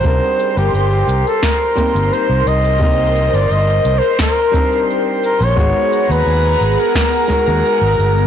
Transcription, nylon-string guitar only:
0.03 G3 C4 D4 D#4 A#4
1.75 G3 A#3 C4 D#4
1.80 A#4
2.79 G3 A#3 C4 D#4
2.84 A#4
4.52 G3 C4 D4 D#4
4.56 A#4
5.56 G#3 B3 D#4 F#4
5.60 G#4
7.28 G#3 B3 D#4 F#4
7.32 A#4

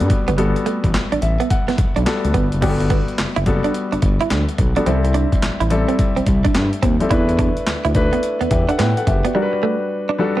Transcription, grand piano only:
Already playing: G3 B3 F#4 A4
0.38 G3 B3 F#4 A4
1.22 E5
1.50 F#5
2.06 G3 B3 F#4 A4 A5
2.62 G3 B3 F#4 G4
2.69 A4
3.46 G3 B3 F#4 A4
4.76 G3 B3 F#4 A4
4.86 G3 C4 E4 A4
5.70 G3 C4 E4 A4
7.00 G3 C4 E4 A4
7.10 A3 D4 E4 B4
7.95 A3 D4 E4 B4
8.51 G4 E5
8.69 A4 F#5
8.79 B4 G5
8.97 A4 F#5
9.07 G4 E5
9.25 F#4 D5
9.34 G3 D4 F#4 A#4
9.42 B4
10.19 G3 D4 F#4 A4

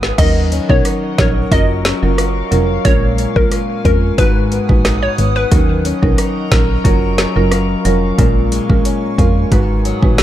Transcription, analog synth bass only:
Already playing: G#1
0.19 D#2
0.70 B1
1.18 A#1
1.52 F#1
2.03 F#1
2.52 F1
2.85 A#1
3.36 A#1
3.85 F2
4.18 G#1
4.69 A#1
5.18 G#1
5.52 D#2
6.03 B1
6.52 A#1
6.85 F#1
7.36 F#1
7.85 F1
8.19 A#1
8.70 A#1
9.18 F2
9.52 G#1
10.03 A#1

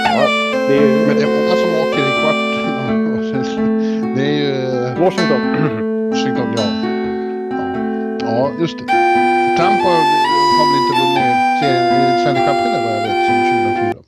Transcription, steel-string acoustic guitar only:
Already playing: F#4
0.04 D2 A3
0.53 C4
0.76 D2 A3
1.25 F#4
1.47 D2
1.93 C4
2.16 D2 A3
2.64 C4
2.87 D2 A3
3.34 C4
3.57 D2 A3
4.03 F#4
4.26 D2
4.73 C4
4.95 D2 G3
5.17 A3
5.43 C4
5.64 D2 A3
6.12 C4
6.35 D2 G3
6.57 A3
6.83 F#4
7.04 D2
7.51 C4
7.74 D2 A3
8.20 C4
8.43 G2 B3
8.92 F4
9.14 G2 B3
9.59 G4
9.82 G2
10.29 F4
10.50 G2 B3
10.96 F4
11.19 G2 B3
11.67 F4
11.90 G2 B3
12.36 G4
12.59 G2
13.07 F4
13.28 G2 B3
13.75 F4

